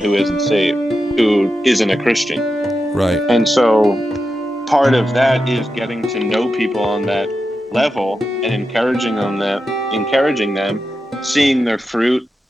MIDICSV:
0, 0, Header, 1, 2, 480
1, 0, Start_track
1, 0, Tempo, 725514
1, 1763, Time_signature, 4, 2, 24, 8
1, 7702, End_track
2, 0, Start_track
2, 0, Title_t, "Steel-string acoustic guitar"
2, 0, Program_c, 0, 25
2, 0, Note_on_c, 0, 43, 76
2, 126, Note_on_c, 0, 62, 60
2, 279, Note_off_c, 0, 43, 0
2, 306, Note_on_c, 0, 50, 64
2, 598, Note_on_c, 0, 65, 60
2, 755, Note_off_c, 0, 50, 0
2, 789, Note_on_c, 0, 43, 69
2, 1237, Note_off_c, 0, 43, 0
2, 1271, Note_on_c, 0, 50, 66
2, 1562, Note_off_c, 0, 62, 0
2, 1564, Note_on_c, 0, 62, 57
2, 1719, Note_off_c, 0, 50, 0
2, 1734, Note_off_c, 0, 65, 0
2, 1747, Note_on_c, 0, 43, 78
2, 2058, Note_off_c, 0, 62, 0
2, 2060, Note_on_c, 0, 62, 60
2, 2197, Note_off_c, 0, 43, 0
2, 2248, Note_on_c, 0, 50, 64
2, 2540, Note_on_c, 0, 65, 60
2, 2688, Note_off_c, 0, 50, 0
2, 2718, Note_on_c, 0, 43, 63
2, 3163, Note_off_c, 0, 43, 0
2, 3204, Note_on_c, 0, 47, 67
2, 3493, Note_off_c, 0, 47, 0
2, 3499, Note_on_c, 0, 48, 64
2, 3666, Note_off_c, 0, 62, 0
2, 3666, Note_off_c, 0, 65, 0
2, 3687, Note_off_c, 0, 48, 0
2, 3690, Note_on_c, 0, 50, 75
2, 3993, Note_on_c, 0, 66, 69
2, 4129, Note_off_c, 0, 50, 0
2, 4164, Note_on_c, 0, 57, 63
2, 4459, Note_off_c, 0, 66, 0
2, 4462, Note_on_c, 0, 69, 62
2, 4606, Note_off_c, 0, 57, 0
2, 4653, Note_on_c, 0, 45, 66
2, 5090, Note_off_c, 0, 45, 0
2, 5124, Note_on_c, 0, 57, 66
2, 5417, Note_off_c, 0, 69, 0
2, 5430, Note_on_c, 0, 66, 63
2, 5566, Note_off_c, 0, 57, 0
2, 5590, Note_off_c, 0, 66, 0
2, 5614, Note_on_c, 0, 48, 72
2, 5917, Note_on_c, 0, 60, 61
2, 6051, Note_off_c, 0, 48, 0
2, 6097, Note_on_c, 0, 52, 65
2, 6399, Note_on_c, 0, 67, 61
2, 6532, Note_off_c, 0, 52, 0
2, 6590, Note_on_c, 0, 43, 69
2, 7018, Note_off_c, 0, 43, 0
2, 7073, Note_on_c, 0, 52, 71
2, 7343, Note_off_c, 0, 60, 0
2, 7358, Note_on_c, 0, 60, 61
2, 7499, Note_off_c, 0, 52, 0
2, 7513, Note_off_c, 0, 60, 0
2, 7513, Note_off_c, 0, 67, 0
2, 7544, Note_on_c, 0, 43, 81
2, 7702, Note_off_c, 0, 43, 0
2, 7702, End_track
0, 0, End_of_file